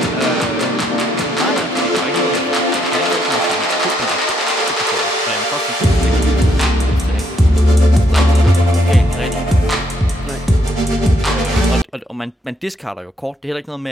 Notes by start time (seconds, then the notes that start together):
Already playing: C2 D#3 A#3 C4 D#4 F4 A#4 D5 F5, riser
0.03 kick, clap, closed hi-hat
0.21 C3 A#3 C4 D#4 F4 A#4 D5 G5, clap, closed hi-hat
0.42 kick, clap, closed hi-hat
0.60 C3 A#3 D#4 F4 D5, clap, closed hi-hat
0.80 kick, clap, closed hi-hat
0.90 C3 A#3 D#4 F4 D5
1.00 D3 C4 A4, clap, closed hi-hat
1.18 D2 D3 C4 F4 A4 D5 F5, kick, clap, closed hi-hat
1.38 clap, closed hi-hat
1.48 D3 C4 F4 D5
1.58 kick, clap, closed hi-hat
1.76 D3 C4 F4 A4 D5 F5, clap, closed hi-hat
1.96 kick, clap, closed hi-hat
2.15 D3 C4 F4 D5, clap, closed hi-hat
2.26 F2
2.35 kick, clap, closed hi-hat
2.45 D3 C4 F4 D5
2.55 clap, closed hi-hat
2.73 D#3 F3 C4 F4 A4 D#5 F5, kick, clap, closed hi-hat
2.85 clap
2.93 clap, closed hi-hat
3.03 F3 C4 A4 D#5, clap
3.13 kick, clap, closed hi-hat
3.23 clap
3.31 F3 C4 F4 A4 D#5 G5, clap, closed hi-hat
3.43 clap
3.51 kick, clap, closed hi-hat
3.62 clap
3.70 F3 C4 A4 D#5, clap, closed hi-hat
3.81 clap
3.90 kick, clap, closed hi-hat
4.00 F3 C4 A4 D#5, clap
4.09 clap, closed hi-hat
4.20 clap
4.28 F3 G3 A#3 F4 G4 A4 A#4 D5 F5, kick, clap, closed hi-hat
4.40 clap
4.48 clap, closed hi-hat
4.58 G3 F4 A4 A#4, clap
4.67 kick, clap, closed hi-hat
4.78 clap
4.86 G3 A#3 F4 G4 A4 A#4 D5 F5, clap, closed hi-hat
4.98 clap
5.84 C2 C4 D#4 A#4 D5 F5, kick, closed hi-hat, crash, impact
6.03 closed hi-hat
6.22 closed hi-hat
6.42 C4 D#4 A#4 D5 G5, kick, closed hi-hat
6.61 clap, closed hi-hat
6.80 closed hi-hat
6.91 kick
7.00 closed hi-hat
7.19 open hi-hat
7.38 D2 C4 F4 A4 D5 F5, kick, closed hi-hat
7.58 closed hi-hat
7.77 closed hi-hat
7.96 C4 F4 A4 D5 F5, kick, closed hi-hat
8.16 clap, closed hi-hat
8.35 closed hi-hat
8.46 F2, clap
8.55 closed hi-hat
8.74 open hi-hat
8.93 F1 C4 F4 A4 F5, kick, closed hi-hat
9.13 closed hi-hat
9.32 closed hi-hat
9.51 C4 F4 A4 D#5 G5, kick, closed hi-hat
9.71 clap, closed hi-hat
9.90 closed hi-hat
10.01 kick
10.09 closed hi-hat
10.29 open hi-hat
10.48 G1 A#3 G4 A4 D5 F5, kick, closed hi-hat
10.68 closed hi-hat
10.87 closed hi-hat
11.06 A#3 G4 D5, kick, closed hi-hat
11.25 clap, closed hi-hat
11.45 closed hi-hat
11.56 A#1 A#3 G4 A4 D5 G5, clap
11.64 closed hi-hat